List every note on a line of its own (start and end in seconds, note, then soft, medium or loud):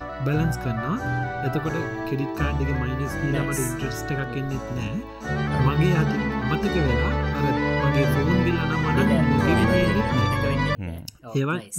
0.00 0.21 B1 medium
0.00 0.21 B2 medium
0.00 0.21 B2 soft
0.00 0.94 B3 soft
0.00 0.95 D4 soft
0.00 0.96 F#4 soft
0.00 0.11 D5 medium
0.08 0.31 D4 soft
0.08 0.30 F#4 soft
0.08 0.33 E5 medium
0.08 0.30 B5 soft
0.31 0.90 B1 medium
0.31 0.89 B2 soft
0.31 0.90 B2 medium
0.31 0.54 D4 medium
0.31 0.53 F#4 soft
0.31 0.46 F#5 medium
0.31 0.54 B5 medium
0.44 0.56 G5 medium
0.54 0.76 D4 soft
0.54 0.75 F#4 soft
0.54 0.68 F#5 medium
0.54 0.76 B5 medium
0.66 0.77 E5 medium
0.76 0.99 D4 soft
0.76 0.99 F#4 soft
0.76 0.88 D5 medium
0.76 0.99 B5 medium
0.96 1.59 E1 medium
0.96 1.58 E2 medium
0.96 1.66 B3 soft
0.96 1.66 D4 soft
0.96 1.67 G4 soft
0.96 1.22 G4 medium
1.01 1.59 E2 soft
1.01 1.22 D4 medium
1.01 1.25 G5 medium
1.01 1.22 B5 medium
1.23 1.46 D4 medium
1.23 1.45 G4 medium
1.23 1.48 F#5 medium
1.23 1.46 B5 soft
1.46 1.69 D4 soft
1.46 1.69 G4 medium
1.46 1.58 E5 medium
1.46 1.69 B5 medium
1.58 1.69 D5 medium
1.65 2.34 A3 soft
1.65 2.36 E4 soft
1.65 2.37 G4 soft
1.69 2.28 A1 medium
1.69 2.28 A2 medium
1.69 1.92 E4 medium
1.69 1.92 G4 medium
1.69 1.92 C#5 medium
1.69 1.92 A5 medium
1.93 2.15 E4 medium
1.93 2.14 G4 medium
1.93 2.15 A5 medium
2.16 2.39 E4 medium
2.16 2.39 G4 medium
2.16 2.38 A5 medium
2.35 3.05 A3 soft
2.35 3.06 D4 soft
2.35 3.07 F#4 soft
2.39 2.98 D2 medium
2.39 2.99 D2 medium
2.39 2.62 D4 medium
2.39 2.61 F#4 medium
2.39 2.50 D5 loud
2.39 2.61 A5 medium
2.63 2.85 D4 medium
2.63 2.85 F#4 medium
2.63 2.77 B4 medium
2.63 2.86 A5 medium
2.75 2.89 C#5 medium
2.86 3.09 D4 soft
2.86 3.09 F#4 medium
2.86 3.12 D5 medium
2.86 3.10 A5 medium
3.05 3.70 G1 medium
3.05 3.77 B3 soft
3.05 3.78 E4 soft
3.05 3.78 G4 soft
3.09 3.70 G2 medium
3.09 3.70 G2 soft
3.09 3.33 E4 medium
3.09 3.33 E4 soft
3.09 3.33 C#5 medium
3.09 3.33 G5 medium
3.34 3.57 E4 medium
3.34 3.59 B4 medium
3.34 3.56 G5 soft
3.57 3.81 E4 soft
3.57 3.69 A4 medium
3.57 3.81 G5 soft
3.70 3.81 G4 medium
3.77 4.42 A1 medium
3.77 4.48 A3 soft
3.77 4.50 D4 soft
3.77 4.51 F#4 soft
3.77 4.04 F#5 medium
3.81 4.42 A2 medium
3.81 4.42 A2 soft
3.81 4.05 D4 medium
3.81 4.52 F#4 medium
3.81 4.05 F#4 medium
4.05 4.29 D4 soft
4.05 4.28 F#4 medium
4.05 4.28 F#5 soft
4.30 4.53 D4 soft
4.30 4.53 F#4 soft
4.30 4.53 F#5 soft
4.49 5.14 A1 medium
4.49 5.14 A2 medium
4.49 5.19 A3 soft
4.49 5.22 C#4 soft
4.49 5.22 E4 soft
4.49 4.76 E4 medium
4.54 5.14 A2 soft
4.54 4.76 C#4 medium
4.54 4.77 A5 soft
4.77 5.00 C#4 soft
4.77 5.00 E4 soft
4.77 5.00 A5 soft
5.01 5.25 C#4 soft
5.01 5.24 E4 medium
5.01 5.24 A5 soft
5.21 5.89 A3 medium
5.21 5.91 D4 medium
5.21 5.92 F#4 medium
5.25 5.91 D2 medium
5.25 5.91 D2 loud
5.25 5.91 D2 medium
5.25 5.91 A3 medium
5.25 5.36 F#4 medium
5.25 5.38 F#4 medium
5.25 5.30 F#5 loud
5.36 5.49 G4 medium
5.36 5.48 G4 medium
5.36 5.49 G5 medium
5.47 5.61 A4 medium
5.47 5.60 A4 medium
5.47 5.60 A5 loud
5.59 5.73 G4 medium
5.59 5.72 G4 medium
5.59 5.65 G5 medium
5.71 5.94 F#4 medium
5.71 5.95 F#4 medium
5.71 5.95 F#5 medium
5.91 6.60 A3 medium
5.91 6.61 E4 medium
5.95 6.64 C#2 medium
5.95 6.61 C#2 medium
5.95 6.64 A3 medium
5.95 6.00 A4 medium
5.95 6.07 A5 loud
6.06 6.17 G4 medium
6.06 6.18 G4 medium
6.06 6.18 G5 medium
6.18 6.29 B4 medium
6.18 6.23 B4 medium
6.18 6.23 B5 loud
6.30 6.41 A4 medium
6.30 6.35 A4 medium
6.30 6.41 A5 medium
6.41 6.52 G4 medium
6.41 6.65 G4 medium
6.41 6.64 G5 loud
6.61 7.33 D2 medium
6.61 7.33 D2 loud
6.61 7.99 A3 medium
6.61 7.99 D4 medium
6.61 7.34 D4 medium
6.61 8.00 F#4 medium
6.61 6.88 F#4 medium
6.61 6.73 F#4 medium
6.61 6.88 F#5 loud
6.66 7.31 D2 medium
6.88 6.96 B4 loud
6.88 7.13 B4 medium
6.88 7.11 B5 loud
7.11 7.16 A4 medium
7.11 7.25 A4 medium
7.11 7.23 A5 medium
7.23 7.28 G4 medium
7.23 7.36 G4 medium
7.23 7.35 G5 loud
7.34 8.03 D2 medium
7.34 8.03 D3 medium
7.34 8.01 D3 medium
7.34 8.03 D4 medium
7.34 7.57 A4 medium
7.34 7.59 A4 medium
7.34 7.57 A5 loud
7.58 7.82 B4 medium
7.58 7.81 B4 medium
7.58 7.82 B5 loud
7.80 7.93 C#5 medium
7.80 7.86 C#5 medium
7.80 7.93 C#6 loud
7.92 8.06 D5 medium
7.92 8.04 D5 medium
7.92 8.04 D6 loud
8.02 8.72 E1 medium
8.02 8.73 E2 medium
8.02 8.70 E2 medium
8.02 8.70 B3 medium
8.02 8.73 B3 medium
8.02 8.71 E4 medium
8.02 8.15 G4 medium
8.02 8.16 G4 medium
8.02 8.16 G5 loud
8.16 8.21 A4 medium
8.16 8.28 A4 medium
8.16 8.28 A5 loud
8.27 8.38 B4 medium
8.27 8.40 B4 medium
8.27 8.39 B5 loud
8.39 8.52 A4 medium
8.39 8.51 A4 medium
8.39 8.51 A5 medium
8.50 8.75 G4 medium
8.50 8.74 G4 medium
8.50 8.74 G5 loud
8.71 9.41 D#2 medium
8.71 9.39 D#2 medium
8.71 9.37 B3 medium
8.71 9.41 B3 medium
8.71 9.40 F#4 medium
8.71 8.86 B4 loud
8.71 8.85 B4 medium
8.71 8.86 B5 loud
8.84 8.97 A4 medium
8.84 8.90 A4 medium
8.84 8.97 A5 medium
8.95 9.09 C#5 medium
8.95 9.01 C#5 medium
8.95 9.02 C#6 loud
9.07 9.18 B4 medium
9.07 9.13 B4 medium
9.07 9.19 B5 medium
9.19 9.43 A4 loud
9.19 9.42 A4 medium
9.19 9.42 A5 loud
9.38 10.74 B3 medium
9.38 10.75 E4 medium
9.38 9.66 G4 loud
9.38 10.75 G4 medium
9.38 9.65 G5 loud
9.43 10.10 E1 loud
9.43 10.10 E2 medium
9.43 10.08 E2 medium
9.43 10.75 B3 medium
9.43 9.65 G4 medium
9.65 9.88 C#5 loud
9.65 9.88 C#6 loud
9.87 10.00 B4 medium
9.87 9.94 B4 medium
9.87 9.99 B5 loud
10.00 10.11 A4 medium
10.00 10.13 A4 loud
10.00 10.12 A5 loud
10.10 10.75 G1 loud
10.10 10.75 G2 loud
10.10 10.75 G2 medium
10.10 10.19 D5 loud
10.10 10.35 D5 loud
10.10 10.34 D6 loud
10.33 10.57 C#5 medium
10.33 10.46 C#5 medium
10.33 10.57 C#6 loud
10.57 10.69 B4 medium
10.57 10.69 B4 loud
10.57 10.69 B5 loud
10.69 10.75 D5 medium
10.69 10.75 D5 loud
10.69 10.75 D6 loud